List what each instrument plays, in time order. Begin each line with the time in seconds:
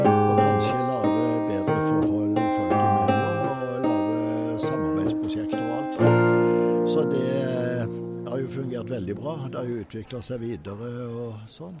0.04 steel-string acoustic guitar G#2 G4
0.38 steel-string acoustic guitar C4
0.69 muted steel-string acoustic guitar stroke
1.04 steel-string acoustic guitar D#4
1.67 steel-string acoustic guitar D#3
2.02 muted steel-string acoustic guitar stroke
2.36 steel-string acoustic guitar C4
2.70 steel-string acoustic guitar G#2 G4
3.08 steel-string acoustic guitar C4
3.44 muted steel-string acoustic guitar stroke
3.84 steel-string acoustic guitar D#4
4.63 steel-string acoustic guitar D#3
5.06 muted steel-string acoustic guitar stroke
5.53 steel-string acoustic guitar C4
5.99 steel-string acoustic guitar A#2 F3 D4
6.05 steel-string acoustic guitar F4 A#4